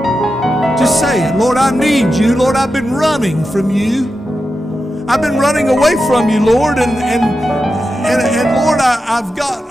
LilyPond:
<<
  \new Staff \with { instrumentName = "Grand piano" } { \time 3/4 \key gis \minor \tempo 4 = 144 ais''8 gis''8 fis''8 e''8 dis''8 fis''8 | e''4. cis''8 b'8 ais'8 | ais'2 gis'4~ | gis'2~ gis'8 r8 |
dis''8 cis''8 dis''8 b''8 ais''8 gis''8~ | gis''8 fis''8 gis''8 fis''8 gis''8 fis''8 | g''4 dis''8 cis''8 e''8 dis''8 | }
  \new Staff \with { instrumentName = "Grand piano" } { \clef bass \time 3/4 \key gis \minor b,,4 <dis gis b>4 <dis gis b>4 | cis,4 <e gis ais>4 <dis, dis g ais>4 | gis,4 <dis gis b>4 <dis gis b>4 | gis,4 <dis gis b>4 <dis gis b>4 |
gis,4 <gis b>4 <dis gis b>4 | dis,4 <gis b>4 <dis gis b>4 | g,4 <ais dis'>4 <dis ais dis'>4 | }
>>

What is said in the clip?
Just say it. Lord, I need you. Lord, I've been running from you. I've been running away from you, Lord, and and and, and Lord, I, I've got